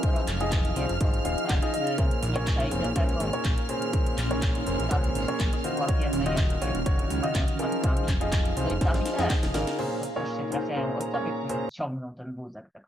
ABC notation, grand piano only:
X:1
M:4/4
L:1/16
Q:"Swing 16ths" 1/4=123
K:Bbm
V:1 name="Grand piano"
[F,EFAc]2 z [F,EFAe]3 [F,EFAc] z [F,EFAc]2 [F,EFAf]3 [F,EFAe] [EFAe] z | [B,,DABc]2 z [B,,DABd]3 [B,,DABc] z [B,,DABc]3 [B,,DABd]3 [B,,DABc]2 | [B,,DABc]2 z [B,,DABd]3 [B,,DABc] z [B,,DABc]3 [B,,DABd]3 [E,EFGc]2 | [E,EFGd]2 z [E,EFGe]3 [E,EFGd] z [E,EFGd]3 [E,EFGe]3 [F,EFAB]2 |
[F,EFAc]2 z [F,EFAe]3 [F,EFAc] z [F,EFAc]3 [F,EFAe]3 [EFAB]2 | [B,,DABc]2 z [B,,DABd]3 [B,,DABc] z [B,,DABc]3 [B,,DABd]3 [B,,DABc]2 |]